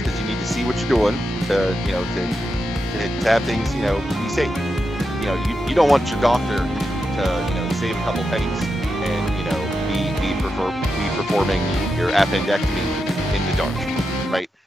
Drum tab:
CC |----------------|----------------|x---------------|----------------|
RD |----------------|----------------|--x-x-x-x-x-x-x-|x-x-x-x-x-x-x-x-|
HH |o---o---o---o---|o---o---o---o---|----------------|----------------|
SD |----o-------o---|----o-------o-o-|----o-------o---|----o-------o---|
FT |----------------|---------------o|----------------|----------------|
BD |o-------o-------|o-----o-o-------|o-o-------o-----|o-o-------o-----|

CC |----------------|------------x---|x---------------|----------------|
RD |x-x-x-x-x-x-x-x-|x-x-x-x-x-x-----|----------------|----------------|
HH |----------------|----------------|----o---o---o---|o---o---o---o---|
SD |----o-------o---|----o-----------|----o-------o---|----o-------o---|
FT |----------------|----------------|----------------|----------------|
BD |o-o-------o---o-|--o-------o-o---|o-----o-o-------|o-----o-o-------|